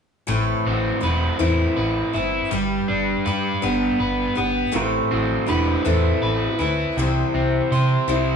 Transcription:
0.27 A1 A2 E3 A3 C4 E4 B4
0.66 A1 C4
1.01 E1 A3 C4 E4 B4
1.39 E2 A2 E3 A3 C4 E4 B4
1.77 A1 B4
2.13 G1 A3 C4 E4 B4
2.51 G1 G3 D4 G4 B4
2.88 G1 D4
3.26 G2 G3 D4 G4 B4
3.62 G1 G3 B3 D4 G4 B4
4.00 G1 B4
4.35 G1 B3 D4 G4 B4
4.72 A1 A2 E3 A3 C4 E4
4.76 G4 C5
5.11 A1 C4 E4 A4
5.46 E1 A3 C4 D4 E4 G4 B4
5.85 E2 A2 E3 A3 C4 E4 A4 B4
6.22 A1 B4
6.59 D2 A3 C4 E4 B4
6.97 C2 C3 E3 G3 C4 E4 C5
7.34 C2 C4
7.71 C3 G3 C4 E4 C5
8.08 C2 C3 E3 G3 C4 E4 C5

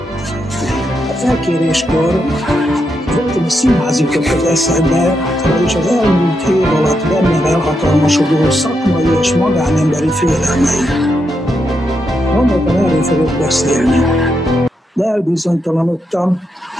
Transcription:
0.06 G1 G2 G3 A3 F4 D5
0.27 G3 F4 E5
0.47 G3 F4 F5
0.67 C2 C3 G3 E4 G4 E5, concert bass drum, snare, crash
0.88 C2 C3 E4 C5
1.28 C2 C3 C4 E4, concert bass drum, snare
1.68 C2 C3 B3 E4 G4, snare
1.88 D2 D3 A3 D4 F4, concert bass drum, snare
2.07 D2 D3 F4 A4, snare
2.27 D2 D3 F4, snare
2.47 D2 D3 D4 F4 A4 D5, concert bass drum, snare
2.67 D2 D3 F4 A4
2.86 D2 D3 C4 F4, snare
3.07 D2 D3 B3 G4 B4, concert bass drum, snare
3.26 D2 D3 G4, snare
3.47 A4, snare
3.66 D2 D3 B3 G4 B4, concert bass drum, snare
4.05 D2 D3 D4 G4, snare
4.25 C2 C3 C4 E4 G4 C5 E5, concert bass drum, snare
4.45 C2 C3 G4 A4
4.65 C2 C3 E4 G4
4.85 C2 C3 C4 G4, concert bass drum, snare
5.05 C2 C3 G4
5.24 C2 C3 E4 G4, snare
5.44 C#2 C#3 A3 E4 G4, concert bass drum, snare
5.63 C#2 C#3 G4 A4
6.03 C#2 C#3 C#4 E4 G4 A4, concert bass drum, snare
6.43 C#2 C#3 B3 G4, snare
6.63 D2 D3 A3 D4 F4, concert bass drum, snare
6.83 D2 D3 F4 G4 A4, snare
7.03 D2 D3 F4 A4, snare
7.23 D2 D3 D4 F4 D5, concert bass drum, snare
7.43 D2 D3 F4 A4
7.63 D2 D3 E4 F4, snare
7.83 G1 G2 C4 D4 G4, concert bass drum, snare
8.03 G1 G2 G4, snare
8.24 C4, snare
8.43 G1 G2 C4 G4, concert bass drum, snare
8.83 G1 G2 D4 G4, snare
9.03 G1 G2 B3 G4 B4, concert bass drum, snare
9.25 G1 G2 G4
9.45 G1 G2 D4 G4
9.65 G1 G2 B3 G4, concert bass drum, snare
9.87 G1 G2 A4
10.07 G1 G2 B4, snare
10.27 F1 F2 A3 A4 C5 F5, concert bass drum, snare, crash
10.47 A4 C5 F5
10.67 A4 C5 F5
10.87 F1 F2 D4 A4 C5 F5, concert bass drum, snare
11.07 A4 C5 F5
11.27 C4 A4 C5 F5, snare
11.46 C2 C3 A#3 G4 C5 E5, concert bass drum, snare
11.66 G4 C5 E5, snare
11.86 G4 C5 E5, snare
12.07 C2 E4 G4 C5 E5, concert bass drum, snare
12.27 G4 C5 E5
12.47 D4 G4 C5 E5, snare
12.67 F1 F2 C4 F4 A4 C5 F5, concert bass drum, snare
12.87 A4 C5 F5, snare
13.07 A4 C5 F5, snare
13.27 F1 F2 C4 A4 C5 F5, concert bass drum, snare
13.47 A4 C5 F5
13.67 D4 A4 C5 F5, snare
13.86 E1 E2 E4 G4 C5 G5, concert bass drum, snare
14.06 G4 B4 C5 G5
14.26 G4 A4 C5 G5
14.45 E1 E2 B3 G4 C5 G5, concert bass drum, snare

